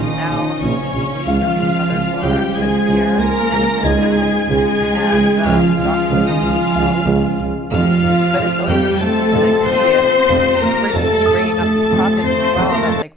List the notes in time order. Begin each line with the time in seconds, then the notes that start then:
Already playing: A#1 D#3 F3 C#4 D#4 D#5 D#6
0.29 A#1
0.62 A#1 C#3 C#4 C#5 C#6
0.94 A#1
1.26 C#2 F3 G#3 F4 F5 F6
1.58 C#2
1.90 C#2
2.23 C#2 G3 G4 G5 G6
2.55 C#2 G#3 G#4 G#5 G#6
2.87 C#2
3.19 C#2 A#3 A#4 A#5 A#6
3.52 C#2
3.84 C#2 G#3 D#4 G#4 D#5 G#5 G#6
4.16 C#2
4.49 C#2 F3 G#3 G#4 G#5 G#6
4.81 C#2
5.14 C#2
5.46 C#2 F3 F4 F5 F6
5.78 C#2 F3 F4 F5 F6
6.10 C#2
6.26 D#3 D#4 D#5 D#6
6.43 C#2 F3 F4 F5 F6
6.75 C#2 F5
7.07 C#2
7.39 C#2
7.71 F1 F2 F3 C4 F4 F5 F6
8.04 F1 F2
8.36 F1 F2
8.68 F1 F2 G3 G4 G5 G6
9.01 F1 F2 A3 A4 A5 A6
9.33 F1 F2
9.65 F1 F2 C4 C5 C6 C7
9.97 F1 F2
10.29 F1 F2
10.61 F1 F2 A#3 A#4 A#5 A#6
10.94 F1 F2 F3 A3 A4 A5 A6
11.26 F1 F2 D#6
11.58 F1 F2 A3 A4 A5 A6
11.91 F1 F2
12.23 F1 F2 C4 C5 C6 C7
12.56 F1 F2
12.71 A#3 A#4 A#5 A#6
12.87 F1 F2 A3 A4 A5 A6